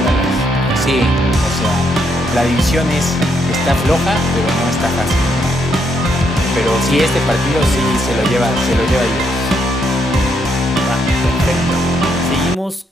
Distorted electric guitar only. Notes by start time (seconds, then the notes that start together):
0.07 C3 G3 C4
0.38 G3 C4
0.71 C3 G3 C4
1.34 F2 C3 F3
1.97 F2 C3 F3
2.59 F2 C3 F3
2.90 C3 F3
3.22 F2 C3 F3
3.84 F2 C3 F3
4.47 F2 C3 F3
5.10 F2 C3 F3
5.42 C3 F3
5.74 F2 C3 F3
6.37 C3 G3 C4
7.00 C3 G3 C4
7.62 C3 G3 C4
7.93 G3 C4
8.25 C3 G3 C4
8.88 C3 G3 C4
9.51 C3 G3 C4
10.14 C3 G3 C4
10.45 G3 C4
10.76 C3 G3 C4
11.38 F2 C3 F3
12.02 F2 C3 F3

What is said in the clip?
Dallas. Sí, o sea, la división es. está floja, pero no está fácil, ¿no? Pero sí, este partido sí se lo lleva, se lo lleva Eagles. Va, perfecto. Seguimos